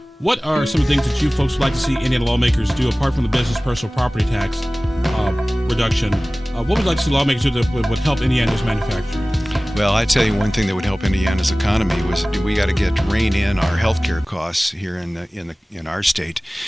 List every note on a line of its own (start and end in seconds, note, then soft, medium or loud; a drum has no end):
0.55 0.67 G#3 medium
0.55 0.67 E4 medium
0.55 0.67 C#5 loud
0.77 1.51 B1 loud
0.77 14.25 B3 medium
0.77 1.21 G#4 loud
0.77 14.25 F#5 medium
0.77 kick loud
0.77 closed hi-hat medium
0.77 crash loud
0.98 closed hi-hat medium
0.98 low woodblock medium
1.10 closed hi-hat medium
1.20 1.64 F#4 loud
1.20 closed hi-hat medium
1.31 closed hi-hat medium
1.41 kick medium
1.53 2.28 F#1 loud
1.63 2.27 E4 loud
1.63 snare loud
1.63 clap medium
1.63 closed hi-hat medium
1.63 low woodblock medium
1.84 low woodblock medium
1.96 low woodblock medium
2.05 closed hi-hat medium
2.27 2.47 B1 medium
2.27 closed hi-hat medium
2.48 3.23 B1 loud
2.48 3.30 D4 medium
2.48 kick loud
2.48 closed hi-hat medium
2.70 kick loud
2.70 snare medium
2.70 closed hi-hat medium
2.70 low woodblock medium
2.82 closed hi-hat medium
2.91 closed hi-hat medium
3.03 closed hi-hat medium
3.24 3.76 F#1 loud
3.34 snare loud
3.34 clap medium
3.34 closed hi-hat medium
3.34 low woodblock medium
3.55 low woodblock medium
3.77 closed hi-hat medium
3.98 kick medium
3.98 closed hi-hat medium
4.20 4.94 E1 loud
4.20 5.07 E4 loud
4.20 kick loud
4.20 closed hi-hat medium
4.41 closed hi-hat medium
4.41 low woodblock medium
4.53 closed hi-hat medium
4.62 closed hi-hat medium
4.74 closed hi-hat soft
4.84 kick medium
4.96 5.71 B1 loud
5.05 5.69 F#4 loud
5.05 snare loud
5.05 clap medium
5.05 closed hi-hat medium
5.05 low woodblock medium
5.27 low woodblock medium
5.39 low woodblock soft
5.48 closed hi-hat medium
5.70 5.90 E1 medium
5.70 6.30 E4 loud
5.70 closed hi-hat medium
5.91 6.66 E1 loud
5.91 kick loud
5.91 closed hi-hat medium
6.12 kick loud
6.12 snare medium
6.12 closed hi-hat medium
6.12 low woodblock medium
6.24 closed hi-hat medium
6.34 closed hi-hat medium
6.46 closed hi-hat soft
6.67 7.18 B1 loud
6.77 snare loud
6.77 clap medium
6.77 closed hi-hat medium
6.77 low woodblock medium
6.98 low woodblock medium
7.20 closed hi-hat medium
7.41 kick medium
7.41 closed hi-hat medium
7.62 8.37 G#1 loud
7.62 kick loud
7.62 closed hi-hat medium
7.84 closed hi-hat medium
7.84 low woodblock medium
7.96 closed hi-hat medium
8.05 8.50 D#4 loud
8.05 closed hi-hat medium
8.17 closed hi-hat soft
8.27 kick medium
8.39 9.14 D#1 loud
8.48 8.90 G4 loud
8.48 snare loud
8.48 clap medium
8.48 closed hi-hat medium
8.48 low woodblock medium
8.70 low woodblock medium
8.82 low woodblock medium
8.91 9.01 F4 loud
8.91 closed hi-hat medium
9.12 9.32 G#1 medium
9.12 9.94 D#4 medium
9.12 closed hi-hat medium
9.34 10.09 G#1 loud
9.34 kick loud
9.34 closed hi-hat medium
9.55 kick loud
9.55 snare medium
9.55 closed hi-hat medium
9.55 low woodblock medium
9.67 closed hi-hat medium
9.77 closed hi-hat medium
9.89 closed hi-hat medium
10.10 10.61 D#1 loud
10.20 snare loud
10.20 clap medium
10.20 closed hi-hat medium
10.20 low woodblock medium
10.41 low woodblock medium
10.62 closed hi-hat medium
10.84 kick medium
10.84 closed hi-hat medium
11.05 11.80 C#2 loud
11.05 kick loud
11.05 closed hi-hat medium
11.27 closed hi-hat medium
11.27 low woodblock medium
11.39 closed hi-hat medium
11.48 11.93 E4 medium
11.48 closed hi-hat medium
11.60 closed hi-hat medium
11.70 kick medium
11.82 12.57 G#1 loud
11.91 12.14 F#4 loud
11.91 snare loud
11.91 clap medium
11.91 closed hi-hat medium
11.91 low woodblock medium
12.13 12.79 G#4 loud
12.13 low woodblock medium
12.24 low woodblock medium
12.34 closed hi-hat medium
12.55 12.75 C#2 medium
12.55 closed hi-hat medium
12.77 13.52 C#2 loud
12.77 12.98 E4 loud
12.77 kick loud
12.77 closed hi-hat medium
12.98 13.59 E4 medium
12.98 kick loud
12.98 snare medium
12.98 closed hi-hat medium
12.98 low woodblock medium
13.10 closed hi-hat medium
13.20 closed hi-hat medium
13.32 closed hi-hat medium
13.53 13.64 G#1 loud
13.62 13.97 E2 loud
13.62 snare loud
13.62 clap medium
13.62 closed hi-hat medium
13.62 low woodblock medium
13.84 low woodblock medium
13.96 14.25 C#2 medium
14.05 closed hi-hat medium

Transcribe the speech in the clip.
What are some of the things that you folks would like to see Indiana lawmakers do apart from the business personal property tax uh, reduction? Uh, what would like to see lawmakers do that would, help Indiana's manufacturing? Well, I tell you one thing that would help Indiana's economy was we got to get rein in our healthcare costs here in the in the in our state.